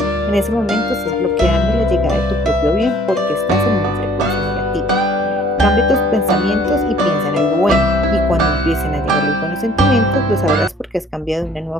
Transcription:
Already playing: upright bass D2
0.00 twelve-string acoustic guitar G3 D4 F4 A#4, steel-string acoustic guitar D5
0.69 twelve-string acoustic guitar G3 D4 F4 A#4, steel-string acoustic guitar F5
1.06 twelve-string acoustic guitar D4 F4 A#4
1.39 upright bass C2, twelve-string acoustic guitar C3 E3 G3 C4 E4 B4, steel-string acoustic guitar E5
2.09 twelve-string acoustic guitar G3 C4 E4, steel-string acoustic guitar D5
2.14 twelve-string acoustic guitar B4
2.46 steel-string acoustic guitar E5
2.80 twelve-string acoustic guitar G3 C4 E4 B4
3.08 steel-string acoustic guitar C5
3.15 twelve-string acoustic guitar G3 C4 E4 B4, steel-string acoustic guitar D5
3.49 upright bass G1, five-string banjo D3 F#4, twelve-string acoustic guitar G3 D4 F#4 B4, steel-string acoustic guitar D5
3.85 five-string banjo B3
4.20 five-string banjo G3 B3 F#4, twelve-string acoustic guitar G3 D4 F#4 B4, steel-string acoustic guitar F#5
4.88 twelve-string acoustic guitar G3 D4 B4, five-string banjo G3 B3, steel-string acoustic guitar G5
5.39 steel-string acoustic guitar F#5
5.58 upright bass D2, five-string banjo D3, twelve-string acoustic guitar G3 D4 B4, steel-string acoustic guitar G5
5.94 five-string banjo B3
6.28 twelve-string acoustic guitar G3 D4 F#4 B4, five-string banjo G3 B3 F#4, steel-string acoustic guitar F#5
6.64 twelve-string acoustic guitar D4 F#4 B4
6.98 five-string banjo G3 B3 F#4, twelve-string acoustic guitar G3 D4 F#4 B4, steel-string acoustic guitar D5
7.34 twelve-string acoustic guitar D4 F#4 B4, steel-string acoustic guitar E5
7.68 upright bass C2, twelve-string acoustic guitar C3 E3 G3 C4 E4 C5, five-string banjo E3 G4, steel-string acoustic guitar E5
8.03 five-string banjo E4
8.39 five-string banjo G3 E4 G4, twelve-string acoustic guitar G3 C4 E4 C5, steel-string acoustic guitar F#5
9.08 five-string banjo G3 E4 G4, twelve-string acoustic guitar G3 C4 E4 C5, steel-string acoustic guitar G5
9.78 upright bass G2, twelve-string acoustic guitar C3 E3 G3 C4 E4 C5, five-string banjo E3 G4, steel-string acoustic guitar G5
10.14 five-string banjo E4
10.47 twelve-string acoustic guitar G3 C4 E4 C5, five-string banjo G3 E4 G4, steel-string acoustic guitar F#5

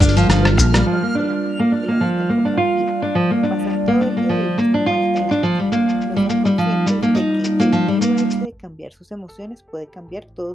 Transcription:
Already playing: fingered electric bass G1, ambient pad G3 D4 F4 A#4, synth texture F6
0.00 nylon-string guitar D4, kick, open hi-hat, cabasa
0.09 open hi-hat
0.17 nylon-string guitar F3, open hi-hat, cabasa
0.29 fingered electric bass G1, nylon-string guitar F3, cross-stick, open hi-hat, cabasa
0.45 cross-stick
0.57 fingered electric bass A#1, kick, open hi-hat, cabasa
0.74 nylon-string guitar G3, cross-stick, open hi-hat, cabasa
0.86 nylon-string guitar F3, ambient pad G3, cabasa
1.03 nylon-string guitar A#3
1.15 nylon-string guitar D4, cabasa
1.32 cabasa
1.44 cabasa
1.59 nylon-string guitar A#3
1.72 nylon-string guitar D4, cabasa
1.88 nylon-string guitar A#3, cabasa
2.01 nylon-string guitar F3, cabasa
2.29 nylon-string guitar A#3, ambient pad D5, cabasa
2.45 nylon-string guitar D4, cabasa
2.57 nylon-string guitar F4
2.87 cabasa
3.02 nylon-string guitar D4, cabasa
3.15 nylon-string guitar F3, cabasa
3.31 nylon-string guitar A#3
3.43 nylon-string guitar D4, cabasa
3.60 cabasa
3.63 cabasa
3.66 cabasa
3.69 cabasa
3.73 cabasa
3.88 nylon-string guitar A#3
4.01 nylon-string guitar D4, cabasa
4.17 nylon-string guitar A#3, cabasa
4.29 nylon-string guitar F3, cabasa
4.58 nylon-string guitar A#3, cabasa
4.74 nylon-string guitar D4
4.86 nylon-string guitar F4, cabasa
5.16 cabasa
5.31 nylon-string guitar D4, cabasa
5.43 nylon-string guitar F3, cabasa
5.59 nylon-string guitar G3
5.72 nylon-string guitar A#3, cabasa
5.89 cabasa
6.01 ambient pad D#4, cabasa
6.16 nylon-string guitar G3
6.29 nylon-string guitar A#3, cabasa
6.45 nylon-string guitar G3, cabasa
6.58 nylon-string guitar F3, cabasa
6.86 nylon-string guitar G3, cabasa
7.03 nylon-string guitar A#3, cabasa
7.15 nylon-string guitar D#4, cabasa
7.44 cabasa
7.60 nylon-string guitar A#3, cabasa
7.72 nylon-string guitar F3, cabasa
7.88 nylon-string guitar G3
8.01 nylon-string guitar A#3, cabasa
8.17 cabasa
8.30 cabasa

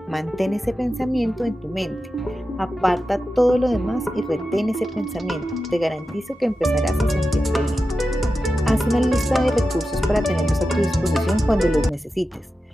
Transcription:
Already playing: synth texture C#6
0.01 closed hi-hat
0.11 synth pluck D4
0.23 synth pluck A4, closed hi-hat
0.28 closed hi-hat
0.33 synth pluck F#4, cross-stick
0.46 synth pluck C#4
0.68 synth pluck F#4, closed hi-hat
0.78 synth pluck F#4, closed hi-hat
0.91 synth pluck D4
1.01 cross-stick
1.14 synth pluck D4
1.19 closed hi-hat
1.23 synth pluck A4, closed hi-hat
1.36 synth pluck F#4, closed hi-hat
1.39 closed hi-hat
1.41 closed hi-hat
1.44 synth pluck C#4, closed hi-hat
1.46 closed hi-hat
1.49 closed hi-hat
1.52 closed hi-hat
1.55 closed hi-hat
1.59 closed hi-hat
1.69 synth pluck F#4, closed hi-hat
1.81 synth pluck F#4, closed hi-hat
1.91 synth pluck D4
2.04 closed hi-hat
2.14 synth pluck D4, closed hi-hat
2.26 synth pluck A4, cross-stick
2.36 synth pluck F#4
2.49 synth pluck C#4, closed hi-hat
2.59 closed hi-hat
2.71 synth pluck F#4
2.81 synth pluck F#4
2.88 cross-stick
2.94 synth pluck D4
3.04 closed hi-hat
3.17 synth pluck D4, closed hi-hat
3.27 synth pluck G4
3.39 synth pluck E4, closed hi-hat
3.49 synth pluck B3, cross-stick, closed hi-hat
3.62 closed hi-hat
3.72 synth pluck E4
3.84 synth pluck E4, closed hi-hat
3.94 synth pluck D4, closed hi-hat
4.07 cross-stick
4.17 synth pluck D4
4.29 synth pluck G4, closed hi-hat
4.39 synth pluck E4, closed hi-hat
4.52 synth pluck B3
4.74 synth pluck E4
4.84 synth pluck E4, closed hi-hat
4.89 closed hi-hat
4.92 closed hi-hat
4.97 synth pluck D4, closed hi-hat
5.00 closed hi-hat
5.04 closed hi-hat
5.07 closed hi-hat
5.11 closed hi-hat
5.15 closed hi-hat
5.20 synth pluck D4, closed hi-hat
5.29 synth pluck G4, cross-stick, closed hi-hat
5.42 synth pluck E4, closed hi-hat
5.49 synth pluck B3, closed hi-hat
5.56 closed hi-hat
5.65 closed hi-hat
6.63 detuned saw bass D2, synth pluck C#4, synth keys D5, synth texture A5, closed hi-hat
6.77 closed hi-hat
6.87 synth pluck F#4, closed hi-hat
7.00 synth pluck F#4, kick, cross-stick, closed hi-hat
7.08 synth pluck D4, synth keys C#5, closed hi-hat
7.23 closed hi-hat
7.32 detuned saw bass D2, synth pluck D4, kick, closed hi-hat
7.45 synth pluck A4, closed hi-hat, cabasa
7.54 synth pluck F#4, synth keys A4, cross-stick, snare, closed hi-hat
7.68 synth pluck C#4, closed hi-hat, cabasa
7.78 detuned saw bass D1, kick, closed hi-hat
7.90 synth pluck F#4, closed hi-hat
7.99 synth pluck F#4, synth keys B4, closed hi-hat
8.13 synth pluck D4, closed hi-hat
8.23 kick, cross-stick, closed hi-hat, high tom
8.35 synth pluck D4, closed hi-hat
8.44 detuned saw bass D2, synth keys A4, synth pluck A4, closed hi-hat
8.58 synth pluck F#4, closed hi-hat
8.66 synth pluck C#4, synth keys A4, kick, closed hi-hat, high tom
8.80 cross-stick, closed hi-hat
8.90 synth pluck F#4, closed hi-hat
9.03 synth pluck F#4, closed hi-hat
9.11 detuned saw bass D2, synth pluck D4, synth keys C#5, kick, closed hi-hat, high tom
9.16 closed hi-hat
9.18 closed hi-hat
9.21 closed hi-hat
9.23 closed hi-hat, cabasa
9.34 synth pluck D4, synth keys D5, snare, closed hi-hat
9.48 synth pluck A4, cross-stick, closed hi-hat
9.58 detuned saw bass F#2, synth pluck F#4, kick, closed hi-hat
9.71 synth pluck C#4, closed hi-hat, cabasa
9.81 closed hi-hat
9.93 detuned saw bass D1, synth pluck F#4, closed hi-hat
10.03 synth pluck F#4, kick, cross-stick, closed hi-hat
10.16 synth pluck D4, closed hi-hat, high tom
10.24 detuned saw bass E2, synth keys D5, closed hi-hat
10.38 synth pluck D4, closed hi-hat
10.48 synth pluck G4, kick, closed hi-hat
10.61 synth pluck E4, closed hi-hat
10.69 synth pluck B3, synth keys C#5, cross-stick, closed hi-hat
10.84 closed hi-hat
10.93 detuned saw bass E2, synth pluck E4, kick, closed hi-hat
10.96 kick
10.98 kick
11.01 kick
11.04 synth pluck E4, kick, closed hi-hat, cabasa
11.15 synth pluck D4, synth keys A4, snare, closed hi-hat
11.29 cross-stick, closed hi-hat, cabasa
11.39 detuned saw bass E1, synth pluck D4, kick, closed hi-hat
11.42 kick
11.45 kick
11.48 synth pluck G4, kick
11.60 synth pluck E4, synth keys B4, closed hi-hat
11.74 synth pluck B3, closed hi-hat
11.84 kick, closed hi-hat, high tom

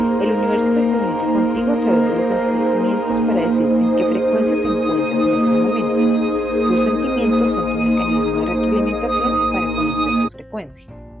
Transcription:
Already playing: harmonium A#3 A#4, ambient pad A#3 D#4 G#4 C5
3.38 synth drone A#1, synth texture D#6

